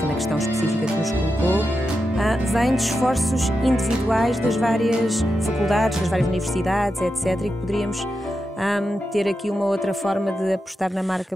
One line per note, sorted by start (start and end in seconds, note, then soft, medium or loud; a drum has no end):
0.00 0.12 A#1 medium
0.00 0.14 F2 medium
0.00 0.13 A#2 medium
0.00 0.11 A#3 medium
0.00 0.12 C4 medium
0.00 0.14 C4 medium
0.00 0.12 F4 medium
0.00 0.13 F4 medium
0.00 0.14 G4 medium
0.00 0.22 G4 medium
0.00 0.14 A4 medium
0.00 0.11 A#4 medium
0.00 0.13 A#4 medium
0.00 0.13 C5 medium
0.00 0.22 G5 loud
0.11 0.59 D2 medium
0.11 1.16 A2 loud
0.11 0.84 D3 medium
0.11 0.52 D4 medium
0.11 0.37 D4 medium
0.11 0.53 E4 medium
0.11 0.37 E4 medium
0.11 0.53 F4 medium
0.11 0.37 A4 medium
0.37 0.62 D3 medium
0.37 0.63 F3 medium
0.37 0.63 D4 medium
0.37 0.62 E4 loud
0.37 0.85 F4 loud
0.37 0.60 A4 loud
0.37 0.85 F5 loud
0.62 0.81 D4 medium
0.62 0.87 D4 soft
0.62 0.81 E4 medium
0.62 0.87 E4 medium
0.62 0.81 F4 medium
0.62 0.87 A4 medium
0.87 1.13 F3 medium
0.87 1.13 D4 medium
0.87 1.06 D4 loud
0.87 1.12 E4 medium
0.87 1.07 E4 medium
0.87 1.36 E4 medium
0.87 1.07 G4 loud
0.87 1.11 A4 medium
0.87 1.36 E5 loud
0.87 clap medium
1.12 1.37 C2 medium
1.12 1.38 G2 medium
1.12 1.31 D4 medium
1.12 1.37 D4 soft
1.12 1.38 E4 medium
1.12 1.32 E4 medium
1.12 1.32 F4 medium
1.12 1.38 A4 medium
1.38 1.86 D2 loud
1.38 1.67 A2 loud
1.38 1.64 D3 medium
1.38 1.64 F3 medium
1.38 1.64 D4 medium
1.38 1.57 D4 medium
1.38 1.64 E4 medium
1.38 1.57 E4 medium
1.38 1.86 F4 loud
1.38 1.58 G4 medium
1.38 1.62 A4 medium
1.38 1.86 F5 loud
1.63 1.92 C3 loud
1.63 1.82 D4 medium
1.63 1.88 D4 soft
1.63 1.89 E4 medium
1.63 1.83 E4 medium
1.63 1.83 F4 medium
1.63 1.89 A4 medium
1.89 2.13 F2 medium
1.89 2.17 A2 loud
1.89 2.14 F3 medium
1.89 2.08 D4 medium
1.89 2.15 D4 medium
1.89 2.08 E4 medium
1.89 2.14 E4 medium
1.89 2.08 F4 medium
1.89 2.13 A4 medium
1.89 clap loud
2.14 3.12 C2 medium
2.14 3.19 A#2 loud
2.14 2.87 C3 medium
2.14 2.55 C4 medium
2.14 2.39 C4 soft
2.14 2.39 E4 medium
2.14 2.56 E4 medium
2.14 2.56 G4 medium
2.14 2.39 C5 medium
2.39 2.65 C3 medium
2.39 2.65 G3 medium
2.39 2.65 C4 loud
2.39 2.64 E4 medium
2.39 2.63 C5 loud
2.64 2.84 C4 medium
2.64 2.89 C4 soft
2.64 2.84 E4 medium
2.64 2.90 E4 medium
2.64 2.84 G4 medium
2.64 2.90 C5 medium
2.89 3.16 G3 medium
2.89 3.16 C4 medium
2.89 3.09 C4 medium
2.89 3.09 E4 medium
2.89 3.15 E4 medium
2.89 3.09 G4 medium
2.89 3.14 C5 medium
2.89 clap medium
3.15 3.40 E2 medium
3.15 3.42 A2 medium
3.15 3.34 C4 medium
3.15 3.40 C4 soft
3.15 3.34 E4 medium
3.15 3.40 E4 medium
3.15 3.35 G4 medium
3.15 3.41 C5 medium
3.40 4.43 C2 loud
3.40 3.66 C3 medium
3.40 3.67 G3 medium
3.40 3.59 C4 medium
3.40 3.67 C4 medium
3.40 3.60 E4 medium
3.40 3.66 E4 medium
3.40 3.60 G4 medium
3.40 3.65 C5 medium
3.44 3.71 A#2 loud
3.66 3.96 C3 medium
3.66 3.85 C4 medium
3.66 3.92 C4 medium
3.66 3.85 E4 medium
3.66 3.92 E4 medium
3.66 3.85 A#4 medium
3.66 3.92 C5 medium
3.91 4.21 G2 loud
3.91 4.18 G3 medium
3.91 4.10 C4 medium
3.91 4.18 C4 medium
3.91 4.10 E4 medium
3.91 4.17 E4 medium
3.91 4.11 G4 medium
3.91 4.16 C5 medium
3.91 clap loud
4.17 4.47 A#2 loud
4.17 4.36 C4 medium
4.17 4.43 C4 soft
4.17 4.36 E4 medium
4.17 4.43 E4 medium
4.17 4.36 A4 medium
4.17 4.43 C5 medium
4.42 5.16 D2 loud
4.42 4.95 A2 loud
4.42 4.68 D3 medium
4.42 5.15 D3 medium
4.42 4.68 F3 medium
4.42 4.61 D4 medium
4.42 4.69 D4 medium
4.42 4.61 F4 medium
4.42 4.68 F4 medium
4.42 4.62 A4 loud
4.42 4.67 A4 loud
4.68 4.86 D4 medium
4.68 4.93 D4 medium
4.68 4.87 F4 medium
4.68 4.94 F4 medium
4.68 4.94 A4 medium
4.68 4.87 A4 medium
4.93 5.47 A2 loud
4.93 5.19 F3 medium
4.93 5.12 D4 medium
4.93 5.19 D4 medium
4.93 5.12 F4 medium
4.93 5.19 F4 medium
4.93 5.13 A4 medium
4.93 5.17 A4 medium
4.93 clap medium
5.19 5.43 E2 medium
5.19 5.38 D4 medium
5.19 5.44 D4 soft
5.19 5.44 F4 medium
5.19 5.38 F4 medium
5.19 5.38 G4 medium
5.19 5.44 A4 medium
5.44 5.92 D2 loud
5.44 5.70 D3 medium
5.44 6.22 D3 loud
5.44 5.70 F3 medium
5.44 5.63 D4 medium
5.44 5.70 D4 medium
5.44 5.63 F4 medium
5.44 5.70 F4 medium
5.44 5.63 A4 loud
5.44 5.68 A4 medium
5.70 5.89 D4 medium
5.70 5.94 D4 soft
5.70 5.89 F4 medium
5.70 5.95 F4 soft
5.70 5.95 A4 medium
5.70 5.89 A4 medium
5.95 6.19 E2 medium
5.95 6.20 F3 medium
5.95 6.14 D4 medium
5.95 6.21 D4 medium
5.95 6.14 F4 medium
5.95 6.21 F4 medium
5.95 6.20 A4 medium
5.95 6.14 C5 medium
5.95 clap loud
6.20 6.45 A1 medium
6.20 6.39 D4 medium
6.20 6.47 D4 soft
6.20 6.39 F4 medium
6.20 6.47 F4 medium
6.20 6.46 A4 medium
6.20 6.39 A4 medium
6.46 7.19 A#1 loud
6.46 7.19 A#2 medium
6.46 6.65 C4 medium
6.46 6.65 F4 medium
6.46 6.65 A#4 loud
6.72 6.90 C4 medium
6.72 6.90 F4 medium
6.72 6.91 A#4 medium
6.96 7.15 C4 medium
6.96 7.15 F4 medium
6.96 7.16 C5 medium
7.22 7.46 A1 medium
7.22 7.41 C4 medium
7.22 7.41 F4 medium
7.22 7.41 A#4 medium
7.47 8.24 A#1 medium
7.47 7.66 C4 medium
7.47 7.66 F4 medium
7.47 7.66 A#4 medium
7.73 7.91 C4 medium
7.73 7.92 F4 medium
7.73 7.92 A#4 loud
7.98 8.17 C4 medium
7.98 8.17 F4 medium
7.98 8.17 G4 loud
8.23 8.48 D2 medium
8.23 8.96 D3 medium
8.23 8.64 E4 medium
8.23 8.65 F4 medium
8.23 8.65 D5 medium
8.74 8.93 E4 medium
8.74 8.93 F4 medium
8.74 8.93 D5 medium
9.00 9.18 E4 medium
9.00 9.19 F4 medium
9.00 9.19 F5 medium
9.25 9.44 E4 medium
9.25 9.44 F4 medium
9.25 9.44 C5 medium
9.51 9.69 E4 medium
9.51 9.70 F4 medium
9.51 9.70 D5 medium
9.76 9.95 E4 medium
9.76 9.95 F4 medium
9.76 9.95 D5 medium
10.02 10.20 E4 medium
10.02 10.21 F4 medium
10.02 10.21 D5 medium
10.27 10.48 E4 medium
10.27 10.48 G4 medium
10.27 10.48 C5 medium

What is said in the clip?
na questão específica que nos colocou, uh, vem de esforços individuais das várias faculdades, das várias universidades, etc., e que poderíamos um, ter aqui uma outra forma de apostar na marca